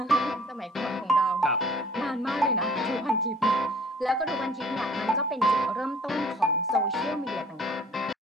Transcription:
0.09 G3 C4 E4 B4 D6
0.75 G3 C4 E4 B4
1.10 C6
1.43 A5
1.61 G3 C4 E4 B4
1.94 G3 C4 E4 B4
2.27 G3 C4 E4 B4
2.42 A5
2.61 G3 C4 E4 C5
2.76 G3 C4 E4 B4
3.09 A5
3.42 G3 C4 E4 B4 C6
4.09 G5
4.27 G3 C4 E4 B4
4.60 G3 C4 E4 B4
4.76 G3 C4 E4 B4
4.93 G3 C4 E4 B4
5.09 A5
5.42 G3 C4 E4 B4 C6
6.09 G3 C4 E4 B4
6.42 A5
6.69 A5
6.75 G5
6.94 G3 C4 E4 B4
7.27 G3 C4 E4 B4
7.60 G3 C4 E4 B4
7.94 G3 C4 E4 C5
8.08 G3 C4 E4

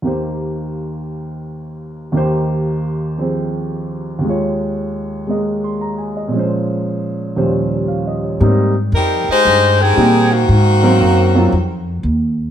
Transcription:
0.02 D#2 D#3 A#3 G4
0.07 C5
2.12 D#2 D#3 A#3 G4
2.17 C5
3.18 F3 C4 G#4 C5
4.19 D#2 D#3
4.24 G#3 F4
4.30 C#5
5.27 G#3 A#3 G#4 D#5
5.64 C6
5.81 A#5
5.98 G#5
6.17 D#5
6.28 A#2 F3
6.33 G#3 C#4
6.39 C5
7.36 D#2 A#2 F3 G3 C#4 C5
7.88 F5
8.07 D#5
8.23 C#5
8.40 G#2 G3 A#3 C4 D#4
8.92 F2 G3 C4 D#4 A#4
9.28 G#3 D#4 G4 C5, muted upright bass stroke
9.45 G2
9.80 D#3 C4 G4 G#4
9.96 A#2 G3 A#3 C4 D#4
10.32 D#3 A#3 C4 F#4
10.49 G#2
10.83 F#3 A#3 C4 F5
11.01 F#2
11.35 F#3 A#3 C4 F4
11.52 F2
12.03 D#2

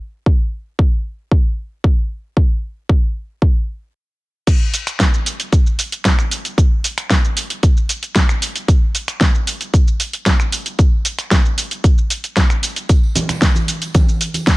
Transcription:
0.26 kick
0.79 kick
1.31 kick
1.84 kick
2.37 kick
2.89 kick
3.42 kick
4.47 kick, closed hi-hat, crash, shaker
4.74 open hi-hat, shaker
4.87 finger snap, closed hi-hat, shaker
5.00 kick, snare, closed hi-hat, shaker
5.14 shaker
5.26 open hi-hat, shaker
5.40 closed hi-hat, shaker
5.52 kick, closed hi-hat, shaker
5.67 shaker
5.79 open hi-hat, shaker
5.92 closed hi-hat, shaker
6.05 kick, snare, closed hi-hat, shaker
6.19 finger snap, shaker
6.31 open hi-hat, shaker
6.45 closed hi-hat, shaker
6.58 kick, closed hi-hat, shaker
6.84 open hi-hat, shaker
6.98 finger snap, closed hi-hat, shaker
7.10 kick, snare, closed hi-hat, shaker
7.25 shaker
7.37 open hi-hat, shaker
7.50 closed hi-hat, shaker
7.63 kick, closed hi-hat, shaker
7.77 shaker
7.89 open hi-hat, shaker
8.03 closed hi-hat, shaker
8.15 kick, snare, closed hi-hat, shaker
8.29 finger snap, shaker
8.42 open hi-hat, shaker
8.56 closed hi-hat, shaker
8.68 kick, closed hi-hat, shaker
8.95 open hi-hat, shaker
9.08 finger snap, closed hi-hat, shaker
9.21 kick, snare, closed hi-hat, shaker
9.35 shaker
9.47 open hi-hat, shaker
9.61 closed hi-hat, shaker
9.74 kick, closed hi-hat, shaker
9.88 shaker
10.00 open hi-hat, shaker
10.13 closed hi-hat, shaker
10.26 kick, snare, closed hi-hat, shaker
10.40 finger snap, shaker
10.52 open hi-hat, shaker
10.66 closed hi-hat, shaker
10.79 kick, closed hi-hat, shaker
11.05 open hi-hat, shaker
11.19 finger snap, closed hi-hat, shaker
11.31 kick, snare, closed hi-hat, shaker
11.46 shaker
11.58 open hi-hat, shaker
11.71 closed hi-hat, shaker
11.84 kick, closed hi-hat, shaker
11.98 shaker
12.10 open hi-hat, shaker
12.24 closed hi-hat, shaker
12.37 kick, snare, closed hi-hat, shaker
12.50 finger snap, shaker
12.63 open hi-hat, shaker
12.76 closed hi-hat, shaker
12.89 kick, closed hi-hat, tambourine, shaker
13.03 tambourine
13.15 open hi-hat, high conga, low conga, shaker
13.29 finger snap, closed hi-hat, tambourine, low conga, shaker
13.42 kick, snare, closed hi-hat, tambourine, shaker
13.55 tambourine, high conga, shaker
13.68 open hi-hat, shaker
13.82 closed hi-hat, tambourine, shaker
13.95 kick, closed hi-hat, tambourine, high conga, shaker
14.09 tambourine, shaker
14.21 open hi-hat, shaker
14.34 closed hi-hat, tambourine, high conga, shaker
14.47 kick, snare, closed hi-hat, tambourine, shaker

